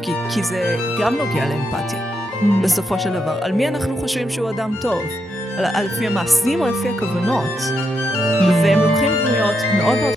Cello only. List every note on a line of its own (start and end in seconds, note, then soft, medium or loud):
0.07 0.56 A#2 medium
0.63 1.11 A#2 medium
1.18 1.67 A#2 medium
1.74 2.24 A#2 medium
2.31 2.82 A2 medium
2.89 3.42 A#2 medium
3.49 4.04 C3 medium
4.11 4.65 C3 soft
4.71 5.31 F2 medium
5.29 5.87 C2 medium
5.87 6.43 A#2 medium
6.44 7.00 G2 medium
7.01 7.56 A#2 medium
7.57 8.12 C3 medium
8.14 8.68 A2 medium
8.70 9.24 A3 medium
9.26 10.15 A2 medium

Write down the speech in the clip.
כי, כי זה גם נוגע לאמפתיה, מהמם. בסופו של דבר. על מי אנחנו חושבים שהוא אדם טוב? על, על לפי המעשים או לפי הכוונות? מהמם. והם לוקחים דמויות מאוד מאוד